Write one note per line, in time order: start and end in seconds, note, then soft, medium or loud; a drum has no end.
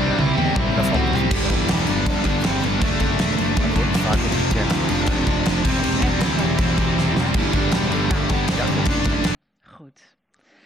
0.00 0.11 C2 medium
0.00 0.36 C3 medium
0.00 0.16 C3 medium
0.00 0.37 G3 loud
0.00 0.17 G3 medium
0.00 0.37 C4 loud
0.00 0.18 C4 loud
0.00 0.18 D4 medium
0.00 0.18 D5 medium
0.17 0.30 C2 loud
0.17 0.36 C3 medium
0.17 0.36 G3 loud
0.17 0.37 C4 medium
0.17 0.37 E4 medium
0.17 0.36 E5 loud
0.17 high tom medium
0.36 0.49 E2 medium
0.36 0.53 C3 medium
0.36 0.54 G3 medium
0.36 0.54 C4 medium
0.36 0.56 G4 medium
0.36 0.55 G5 loud
0.36 high tom medium
0.41 0.91 C3 medium
0.54 0.68 C2 loud
0.54 0.73 C3 loud
0.54 0.73 G3 loud
0.54 0.74 C4 loud
0.54 0.92 E4 medium
0.54 0.94 E5 loud
0.54 kick loud
0.54 mid tom loud
0.74 0.87 C2 loud
0.74 0.91 C3 medium
0.74 0.92 G3 loud
0.74 0.93 C4 loud
0.92 1.06 A2 medium
0.92 1.11 C3 medium
0.92 1.11 G3 loud
0.92 1.12 C4 loud
0.92 1.12 F#4 medium
0.92 1.15 F#5 loud
0.92 floor tom loud
1.12 1.25 C2 loud
1.12 1.30 C3 medium
1.12 1.30 G3 medium
1.12 1.31 C4 medium
1.12 1.32 G5 medium
1.12 floor tom medium
1.16 1.31 G4 medium
1.31 1.46 G1 medium
1.31 1.50 G2 medium
1.31 1.50 D3 medium
1.31 1.50 G3 loud
1.31 1.49 G4 loud
1.31 kick loud
1.31 crash loud
1.31 crash medium
1.49 1.65 G1 medium
1.49 1.68 G2 medium
1.49 1.69 D3 medium
1.49 1.85 E3 medium
1.49 1.70 G3 medium
1.49 1.85 E4 loud
1.49 kick medium
1.49 crash medium
1.68 1.85 E1 medium
1.68 1.87 G2 medium
1.68 1.87 D3 medium
1.68 1.88 G3 loud
1.68 snare loud
1.68 crash medium
1.85 2.05 G2 medium
1.85 2.05 D3 medium
1.85 2.21 D4 loud
1.85 2.23 D5 medium
1.85 crash medium
1.89 2.03 G1 medium
1.89 2.06 G3 medium
2.06 2.22 G1 loud
2.06 2.24 G2 medium
2.06 2.23 D3 loud
2.06 2.25 G3 loud
2.06 kick loud
2.06 crash medium
2.23 2.40 G1 medium
2.23 2.42 G2 medium
2.23 2.43 D3 medium
2.23 2.43 G3 loud
2.23 2.44 D4 medium
2.23 2.44 D5 medium
2.23 kick medium
2.23 crash medium
2.43 2.60 G1 medium
2.43 2.61 G2 medium
2.43 2.62 D3 medium
2.43 2.62 G3 medium
2.43 2.63 C4 medium
2.43 2.63 C5 medium
2.43 snare loud
2.43 crash medium
2.62 2.79 G1 loud
2.62 2.80 G2 medium
2.62 2.80 D3 medium
2.62 2.81 G3 medium
2.62 2.83 B3 medium
2.62 2.82 B4 medium
2.62 crash medium
2.79 2.97 F#1 loud
2.79 2.99 D3 medium
2.79 2.96 A3 loud
2.79 3.01 A3 loud
2.79 3.00 D4 loud
2.79 kick loud
2.79 crash medium
2.83 3.00 A4 medium
2.98 3.16 F#1 medium
2.98 3.17 D3 medium
2.98 3.71 A3 medium
2.98 3.19 A3 medium
2.98 3.18 D4 loud
2.98 3.73 A4 medium
2.98 kick medium
2.98 crash medium
3.19 3.35 E1 loud
3.19 3.36 D3 medium
3.19 3.36 A3 medium
3.19 3.37 D4 medium
3.19 snare loud
3.19 crash medium
3.37 3.54 F#1 medium
3.37 3.55 D3 medium
3.37 3.55 A3 medium
3.37 3.56 D4 medium
3.37 crash medium
3.56 3.72 F#1 loud
3.56 3.74 D3 loud
3.56 3.74 A3 loud
3.56 3.75 D4 loud
3.56 kick loud
3.56 crash medium
3.75 3.91 F#1 medium
3.75 3.93 D3 medium
3.75 3.93 A3 medium
3.75 3.94 D4 medium
3.75 kick medium
3.75 crash medium
3.94 4.10 F#1 loud
3.94 4.12 D3 medium
3.94 4.13 A3 loud
3.94 4.13 D4 medium
3.94 snare loud
3.94 crash medium
4.12 4.29 F1 medium
4.12 4.30 F2 loud
4.12 4.30 C3 loud
4.12 4.31 F3 loud
4.12 kick loud
4.12 crash medium
4.31 4.48 F1 medium
4.31 4.49 F2 medium
4.31 4.49 C3 medium
4.31 4.49 F3 loud
4.31 4.51 F3 medium
4.31 4.52 F4 loud
4.31 crash medium
4.50 4.67 F1 medium
4.50 4.67 F2 medium
4.50 4.68 C3 medium
4.50 4.88 E3 medium
4.50 4.68 F3 loud
4.50 4.88 E4 loud
4.50 kick medium
4.50 crash medium
4.68 4.87 D2 loud
4.68 4.85 F2 medium
4.68 4.86 C3 medium
4.68 4.87 F3 loud
4.68 snare loud
4.68 crash medium
4.87 5.05 F1 medium
4.87 5.05 F2 medium
4.87 5.06 C3 medium
4.87 5.06 F3 medium
4.87 5.24 D4 loud
4.87 5.25 D5 medium
4.87 crash medium
5.06 5.23 F1 medium
5.06 5.25 F2 loud
5.06 5.25 C3 loud
5.06 5.25 F3 loud
5.06 kick loud
5.06 crash medium
5.25 5.42 F1 medium
5.25 5.44 F2 medium
5.25 5.44 C3 medium
5.25 5.44 F3 loud
5.25 5.62 D4 loud
5.25 5.62 D5 medium
5.25 kick loud
5.25 crash medium
5.31 5.66 F2 medium
5.45 5.62 F1 loud
5.45 5.64 F2 medium
5.45 5.64 C3 medium
5.45 5.64 F3 loud
5.45 snare loud
5.45 crash medium
5.63 5.80 E1 loud
5.63 5.83 C3 medium
5.63 5.84 G3 loud
5.63 5.99 C4 loud
5.63 5.83 C4 loud
5.63 5.99 C5 medium
5.63 kick loud
5.63 crash loud
5.84 6.00 E1 medium
5.84 6.00 C3 medium
5.84 6.02 G3 loud
5.84 6.02 C4 loud
5.84 crash medium
6.02 6.18 E1 medium
6.02 6.20 C3 medium
6.02 6.21 G3 medium
6.02 6.21 C4 loud
6.02 6.18 D4 loud
6.02 6.21 D5 medium
6.02 kick medium
6.02 crash medium
6.17 7.11 E3 medium
6.17 7.15 E4 loud
6.17 snare loud
6.17 crash medium
6.22 6.37 D2 medium
6.22 6.38 C3 medium
6.22 6.39 G3 loud
6.22 6.39 C4 medium
6.39 6.56 E1 medium
6.39 6.57 C3 medium
6.39 6.58 G3 medium
6.39 6.58 C4 medium
6.39 crash medium
6.58 6.74 E1 medium
6.58 6.77 C3 medium
6.58 6.77 G3 loud
6.58 6.78 C4 loud
6.58 kick loud
6.58 crash medium
6.78 6.93 E1 loud
6.78 6.96 C3 medium
6.78 6.97 G3 medium
6.78 6.97 C4 loud
6.78 kick medium
6.78 crash medium
6.97 7.13 E1 medium
6.97 7.14 C3 medium
6.97 7.15 G3 medium
6.97 7.15 C4 loud
6.97 snare medium
7.15 7.32 E1 medium
7.15 7.34 C3 medium
7.15 7.34 G3 medium
7.15 7.34 C4 medium
7.15 snare medium
7.34 7.50 G1 medium
7.34 7.51 G2 medium
7.34 7.51 D3 loud
7.34 7.54 E3 medium
7.34 7.52 G3 loud
7.34 kick loud
7.34 crash medium
7.39 8.28 G3 loud
7.39 7.55 E4 loud
7.52 7.69 G1 medium
7.52 7.72 G2 medium
7.52 7.72 D3 medium
7.52 7.73 G3 medium
7.52 7.72 D4 medium
7.52 7.72 D5 medium
7.52 kick medium
7.52 crash medium
7.72 7.89 E1 medium
7.72 7.91 G2 medium
7.72 7.91 D3 medium
7.72 7.92 G3 medium
7.72 7.94 G3 medium
7.72 7.91 G4 medium
7.72 snare loud
7.72 crash medium
7.92 8.07 G1 medium
7.92 8.08 G2 medium
7.92 8.09 D3 medium
7.92 8.09 G3 medium
7.92 8.31 A3 medium
7.92 8.28 A4 medium
7.92 crash medium
8.10 8.26 G1 loud
8.10 8.28 G2 loud
8.10 8.29 D3 loud
8.10 8.29 G3 loud
8.10 kick loud
8.10 crash medium
8.29 8.45 G1 medium
8.29 8.47 G2 medium
8.29 8.47 D3 medium
8.29 8.48 G3 loud
8.29 8.51 B3 medium
8.29 8.49 B4 medium
8.29 kick medium
8.29 crash medium
8.48 8.65 G1 medium
8.48 8.66 G2 medium
8.48 8.67 D3 medium
8.48 8.67 G3 loud
8.48 8.68 C5 medium
8.48 snare loud
8.48 crash medium
8.52 8.70 C4 medium
8.67 8.84 G1 medium
8.67 8.85 G2 medium
8.67 8.84 D3 medium
8.67 8.85 G3 medium
8.67 crash medium
8.72 9.35 D4 medium
8.72 9.35 D5 medium
8.85 9.02 F#1 medium
8.85 9.05 D3 loud
8.85 9.06 A3 loud
8.85 9.06 D4 loud
8.85 kick loud
8.85 crash medium
9.04 9.21 F#1 loud
9.04 9.24 D3 medium
9.04 9.25 A3 medium
9.04 9.25 D4 loud
9.04 kick medium
9.04 crash medium
9.24 9.35 E1 loud
9.24 9.35 D3 medium
9.24 9.35 A3 medium
9.24 9.35 D4 medium
9.24 snare loud
9.24 crash medium